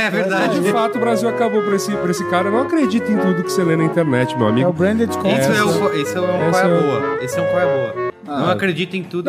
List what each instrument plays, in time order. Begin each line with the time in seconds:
0.32 accordion E3, clarinet E4
0.48 clarinet F#4
0.65 accordion G#3 B3 E4, clarinet G#4
0.94 accordion B2, clarinet B4
1.10 clarinet C#5
1.27 accordion G#3 B3 E4, clarinet B4
1.56 accordion C#3, clarinet G#4
1.73 clarinet F#4
1.88 accordion G#3 C#4, clarinet G#4
1.92 accordion F4
2.17 accordion G#2, clarinet F4
2.52 accordion G#3 C#4 F4
2.81 accordion F#2, clarinet F#4
2.98 clarinet B4
3.15 accordion A3 C#4 F#4, clarinet A4
3.43 accordion C#3, clarinet F#4
3.78 accordion A3 C#4 F#4, clarinet F#4
3.94 clarinet E4
4.10 accordion B2, clarinet D#4
4.43 accordion B3 D#4 F#4
4.74 accordion F#2
5.07 accordion B3 D#4 F#4
5.38 accordion G#2, clarinet D#4
5.58 clarinet F#4
5.71 accordion B3 D#4 G#4, clarinet G#4
6.02 accordion G#2, clarinet B4
6.21 clarinet C#5
6.37 accordion B3 D#4 G#4, clarinet B4
6.68 accordion C#3, clarinet G#4
6.99 accordion C#4 E4 G#4, clarinet A4
7.18 clarinet B4
7.31 accordion G#2, clarinet C#5
7.62 accordion C#4 E4 G#4
7.92 accordion B2, clarinet F#4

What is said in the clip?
É, é verdade. De fato, o Brasil acabou pra esse, pra esse cara. Não acredite em tudo que você lê na internet, meu É amigo. o branded Isso content. é, o, esse é um Essa qual é é boa. Esse é um qual é boa. Não acredita em tudo.